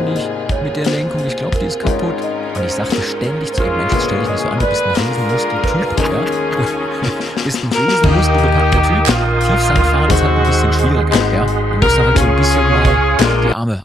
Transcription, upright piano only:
Already playing: G#1 G#2 C3 G#3 D#4 F4 A#4
1.83 G#1 G#2 G#3 C#4 D#4
1.87 F4 A#4
3.89 A#1 A#2 D3 G#3 B3 F4
3.95 A#3
5.95 D#2 D#3 G#3 A#3 C#4
5.99 D#4 A#4
8.01 D#3 A#3 D#4
8.08 F4
8.14 G4
10.08 D#3 G#3 C4 D#4 F#4 C5
11.11 G#2 G#3 C4 D#4 F#4 B4
11.21 C5
12.15 C#3 C#4 F4 G#4
13.18 A#2 G#3 A#3 D4 F4 A4
13.27 A#4

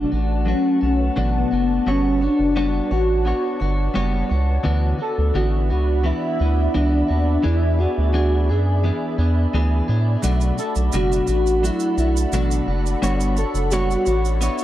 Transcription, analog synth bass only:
0.13 A1
0.83 B1
1.17 A1
1.52 F#1
1.87 G1
2.39 F#1
2.91 A1
3.61 G1
3.96 F#1
4.31 C#2
4.66 D2
5.18 D2
5.35 A1
5.71 C#2
6.40 D2
6.76 C#2
7.10 D#2
7.45 E2
7.98 D2
8.50 F#2
9.18 E2
9.54 D2
9.89 A2
10.24 B1
10.76 B1
10.94 F#1
11.28 A1
11.98 B1
12.32 A1
12.67 F#1
13.03 G1
13.54 F#1
14.07 A1

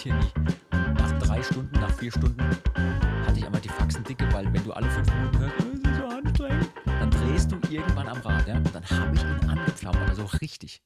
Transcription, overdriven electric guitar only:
0.10 C#4 G4 C5
0.21 muted overdriven electric guitar stroke
0.36 muted overdriven electric guitar stroke
0.46 muted overdriven electric guitar stroke
0.72 C#4 G4 C5
0.86 muted overdriven electric guitar stroke
0.96 C#4 G4 C5
1.11 muted overdriven electric guitar stroke
1.23 muted overdriven electric guitar stroke
1.37 C#4 G4 C5
1.48 muted overdriven electric guitar stroke
1.74 C#4 G4 C5
1.88 muted overdriven electric guitar stroke
1.98 muted overdriven electric guitar stroke
2.13 muted overdriven electric guitar stroke
2.39 C#4 G4 C5
2.51 muted overdriven electric guitar stroke
2.65 muted overdriven electric guitar stroke
2.76 C#4 G4 C5
2.91 muted overdriven electric guitar stroke
3.01 C4 G4 A#4
3.42 muted overdriven electric guitar stroke
3.54 muted overdriven electric guitar stroke
3.69 C4 G4 A#4
3.80 muted overdriven electric guitar stroke
3.95 muted overdriven electric guitar stroke
4.05 muted overdriven electric guitar stroke
4.20 C4 G4 A#4
4.31 muted overdriven electric guitar stroke
4.46 muted overdriven electric guitar stroke
4.57 muted overdriven electric guitar stroke
4.82 C4 G4 A#4
4.97 muted overdriven electric guitar stroke
5.09 C4 G4 A#4
5.23 muted overdriven electric guitar stroke
5.35 muted overdriven electric guitar stroke
5.48 C4 G4 A#4
5.59 muted overdriven electric guitar stroke
5.85 C4 G4 A#4
5.99 muted overdriven electric guitar stroke
6.11 muted overdriven electric guitar stroke
6.26 muted overdriven electric guitar stroke
6.50 C4 G4 A#4
6.62 muted overdriven electric guitar stroke
6.76 muted overdriven electric guitar stroke
6.88 C4 G4 A#4
7.02 muted overdriven electric guitar stroke
7.12 C#4 G4 C5
7.53 muted overdriven electric guitar stroke
7.63 muted overdriven electric guitar stroke
7.78 C#4 G4 C5
7.90 muted overdriven electric guitar stroke
8.04 muted overdriven electric guitar stroke
8.15 muted overdriven electric guitar stroke
8.29 C#4 G4 C5
8.40 muted overdriven electric guitar stroke
8.55 muted overdriven electric guitar stroke
8.66 muted overdriven electric guitar stroke
8.91 C#4 G4 C5
9.05 muted overdriven electric guitar stroke
9.16 C#4 G4 C5
9.32 muted overdriven electric guitar stroke
9.42 muted overdriven electric guitar stroke
9.56 C#4 G4 C5
9.69 muted overdriven electric guitar stroke
9.93 C#4 G4 C5
10.08 muted overdriven electric guitar stroke
10.19 muted overdriven electric guitar stroke
10.33 muted overdriven electric guitar stroke

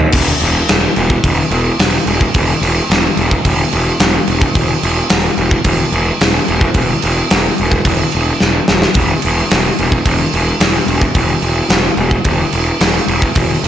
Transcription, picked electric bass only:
0.14 E1
0.42 E1
0.69 E1
0.97 E1
1.24 E1
1.51 E1
1.79 E1
2.06 E1
2.35 E1
2.62 E1
2.90 E1
3.17 E1
3.46 E1
3.73 E1
4.00 E1
4.28 E1
4.55 E1
4.83 E1
5.11 E1
5.38 E1
5.65 E1
5.92 E1
6.21 E1
6.49 E1
6.74 E1
7.04 E1
7.31 E1
7.60 E1
7.85 E1
8.15 E1
8.42 E1
8.69 E1
8.95 E1
9.25 E1
9.52 E1
9.79 E1
10.05 E1
10.34 E1
10.60 E1
10.87 E1
11.15 E1
11.43 E1
11.70 E1
11.97 E1
12.25 E1
12.53 E1
12.81 E1
13.08 E1
13.36 E1
13.64 E1

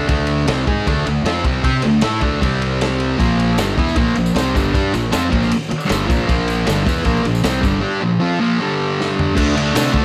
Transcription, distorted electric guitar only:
0.08 D3 A3 D4
0.47 C3 G3 C4
0.66 G#3 D#4 G#4
0.86 D3 A3 D4
1.06 D3 A3
1.25 F3 C4 F4
1.45 C3 G3 C4
1.64 C4 G4 C5
1.83 D3 A3
2.03 A3 E4 A4
2.21 D3 A3 D4
2.41 C3 G3 C4
3.18 A#2 F3 A#3
3.59 G2 D3 G3
3.78 E3 B3 E4
3.96 A#2 F3 A#3
4.17 A#2 F3
4.35 C3 G3 C4
4.54 G2 D3 G3
4.73 G3 D4 G4
4.92 A#2 F3
5.12 F3 C4 F4
5.30 A#2 F3 A#3
5.69 muted distorted electric guitar stroke
5.85 G2 D3 G3
6.06 A#2 F3 A#3
6.26 A#2 F3 A#3
6.66 G2 D3 G3
6.86 E3 B3 E4
7.04 A#2 F3 A#3
7.24 A#2 F3
7.43 C3 G3 C4
7.60 G2 D3 G3
7.80 G3 D4 G4
8.01 A#2 F3
8.20 F3 C4 F4
8.40 A#2 F3 A#3
8.60 G2 D3 G3
9.35 D3 A3 D4
9.56 D3 A3 D4
9.74 D3 A3 D4
9.92 D3 A3 D4

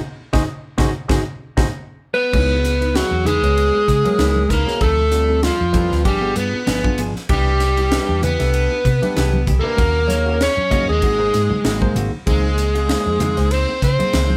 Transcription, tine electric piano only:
0.33 D#4 F#4 G#4 C5 D#5
0.78 D#4 F#4 G#4 C5 D#5
1.08 D#4 F#4 G#4 C5 D#5
1.57 D#4 F#4 G#4 C5 D#5
2.32 F#3 B3 E4 G#4
2.94 F#3 B3 E4 G#4
3.42 F#3 B3 E4 B4
4.04 F#3 B3 E4 A#4
4.67 F#3 B3 E4 G#4
5.11 G3 C4 F4 A4
5.72 G3 C4 F4 B4
6.21 B3 D4 F4 G#4
6.84 B3 D4 F4 G#4
7.29 A3 D4 G4 B4
7.91 A3 D4 G4 B4
8.39 A3 D4 G4 A4
9.02 A3 D4 G4 B4
9.63 A3 D4 G4 B4
10.07 A#3 D#4 G#4 C#5
10.71 A#3 D#4 G#4 D#5
11.19 A#3 D#4 G#4 C5
11.81 A#3 D#4 G#4 C5
12.27 A#3 D#4 G#4 C5
12.88 A#3 D#4 G#4 C5
13.36 A#3 D#4 G#4 C5
13.99 A#3 D#4 G#4 C5

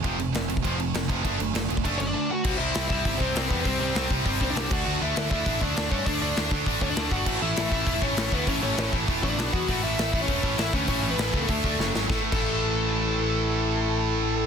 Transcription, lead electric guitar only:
1.98 C#4 C#5
2.07 D4 D5
2.31 F#4 F#5
2.58 E4 E5
2.88 E4 E5
3.18 C4 C5
3.48 B3 B4
3.62 C4 B4 C5
3.80 C4 C5
4.42 C4 C5
4.49 D4 D5
4.71 F#4 F#5
5.02 E4 E5
5.30 E4 E5
5.62 D4 D5
5.91 C#4 C#5
6.06 D4 D5
6.22 D4 D5
6.82 C#4 C#5
6.89 D4 D5
7.12 F#4 F#5
7.42 E4 E5
7.71 E4 E5
8.01 C#4 C#5
8.34 B3 B4
8.48 C#4 C#5
8.63 C#4 C#5
9.23 C#4 C#5
9.28 D4 D5
9.53 F#4 F#5
9.83 E4 E5
10.12 E4 E5
10.21 C#4 C#5
10.58 E4 E5
10.73 C#4 C#5
10.88 C#4 C#5
11.11 B3 B4
11.35 A3 A4
12.10 A4
12.32 A4

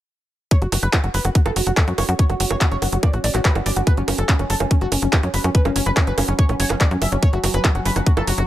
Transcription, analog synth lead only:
0.51 C#5
0.62 F#4
0.72 F#4
0.83 B4
0.93 F#4
1.04 F#4
1.14 B4
1.25 F#4
1.35 F#4
1.46 A4
1.56 F#4
1.67 F#4
1.77 A4
1.88 F#4
1.98 C#5
2.09 F#4
2.19 C#5
2.29 F#4
2.40 F#4
2.50 C#5
2.61 F#4
2.71 C#5
2.82 F#4
2.92 F#4
3.03 D5
3.13 F#4
3.24 D5
3.34 F#4
3.45 B4
3.55 F#4
3.66 D5
3.76 F#4
3.87 B4
3.97 C#4
4.08 C#4
4.18 A4
4.29 C#4
4.39 C#4
4.50 A4
4.60 C#4
4.71 C#4
4.81 F#4
4.92 C#4
5.02 C#4
5.13 G4
5.23 C#4
5.34 B4
5.44 C#4
5.55 B4
5.65 C#4
5.76 C#4
5.86 B4
5.97 C#4
6.07 B4
6.18 C#4
6.28 C#4
6.39 C#5
6.49 C#4
6.60 C#5
6.70 C#4
6.81 D5
6.91 C#4
7.02 E5
7.12 C#4
7.23 C#5
7.33 F#4
7.43 F#4
7.54 B4
7.64 F#4
7.75 F#4
7.85 B4
7.96 F#4
8.06 F#4
8.17 A4
8.27 F#4
8.38 F#4

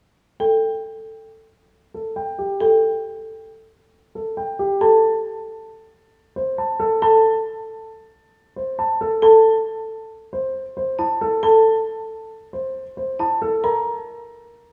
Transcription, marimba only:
0.40 A4
2.60 A4
4.81 A4
7.02 A4
9.22 A4
10.99 E4
11.43 A4
13.19 E4
13.64 A#4

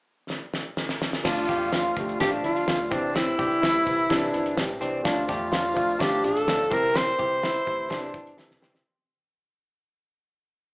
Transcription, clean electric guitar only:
1.26 D4
1.49 G4
1.72 F4
2.20 D4
2.91 C4
3.14 C4
3.39 G4
3.62 E4
4.10 D4
4.81 C4
5.05 D4
5.29 G4
5.52 F4
5.99 D4
6.71 C4
6.94 C4
7.19 G4
7.43 E4
7.90 D4
8.63 C4

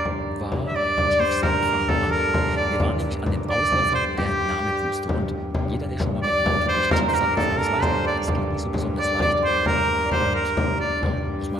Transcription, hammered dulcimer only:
Already playing: A#4 C5 D5
0.76 D5
0.97 D5
1.20 C5
1.43 A#4
1.88 A4
2.10 A#4
2.33 C5
2.57 D5
3.48 D5
3.93 C5
4.17 G4
6.24 D5
6.69 C5
6.92 A#4
7.14 A#4
7.36 A4
7.53 C5
7.59 A#4
7.82 C5
8.05 D5
8.98 D5
9.19 D5
9.42 C5
9.60 C5
9.66 A#4
9.88 A#4
10.05 D5
10.12 C5
10.33 A#4
10.78 D5

